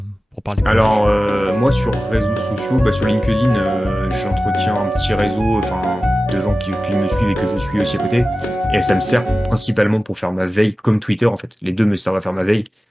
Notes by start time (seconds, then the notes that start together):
0.58 F#1 B4, davul low
0.71 davul high
0.83 F#3 A3 C#4 F#4 A4, davul high
0.95 C#5, davul high
1.04 C#2 B4, davul low
1.18 davul high
1.27 F#3 A3 C#4 F#4, davul high
1.39 davul high
1.45 F#3 A3 C#4 F#4 C#5, davul high
1.66 B1 B4, davul low
1.81 davul high
1.92 F#3 B3 D4 F#4 D5, davul high
2.03 davul high
2.14 F#2 D5, davul low
2.25 davul high
2.36 F#3 B3 D4 F#4, davul high
2.48 davul high
2.57 F#3 B3 D4 F#4 B4, davul high
2.78 F#1 C#5, davul low
2.90 davul high
3.02 F#3 A3 C#4 F#4 B4, davul high
3.12 davul high
3.23 C#2 C#5, davul low
3.34 davul high
3.45 F#3, davul high
3.49 A3 C#4 F#4
3.55 davul high
3.66 F#3 A3 C#4 F5, davul high
3.70 F#4
3.85 B1 D5, davul low
3.98 davul high
4.11 F#3 B3 D4 F#4 F#5, davul high
4.21 davul high
4.30 F#2 F#5, davul low
4.43 davul high
4.55 F#3 B3 D4 F#4, davul high
4.65 davul high
4.75 F#3 B3 D4 F#4 D5, davul high
4.85 davul high
4.94 F#1 F#5, davul low
5.08 davul high
5.19 F#3 A3 C#4 F#4 F#5, davul high
5.30 davul high
5.39 C#2 G#5, davul low
5.52 davul high
5.62 F#3 A3 C#4 F#4 F#5, davul high
5.66 F5
5.71 F#5, davul high
5.82 F#3 A3 C#4 F#4 F5, davul high
6.03 B1 F#5, davul low
6.16 davul high
6.27 F#3 B3 D4 F#4 D5, davul high
6.40 davul high
6.48 F#2 D5, davul low
6.61 davul high
6.71 F#3 B3 D4 F#4, davul high
6.82 davul high
6.92 F#3 B3 D4 F#4, davul high
7.10 F#1 B4, davul low
7.24 davul high
7.36 F#3 A3 C#4 F#4 A4, davul high
7.47 davul high
7.55 C#2 B4, davul low
7.69 davul high
7.77 F#3 A3 C#4 F#4 C#5, davul high
7.89 davul high
7.97 F#3 A3 C#4 F#4 F5, davul high
8.18 F#1 F#5, davul low
8.26 F5
8.32 F#5, davul high
8.41 F#3 A3 C#4 F#4, davul high
8.54 davul high
8.63 C#2, davul low
8.85 F#3 A3 C#4 F#4, davul high
9.05 F#3 A3 C#4 F#4
9.10 davul high
9.19 davul high
9.25 F#1 F#3 A3 C#4 F#4 F#5, davul low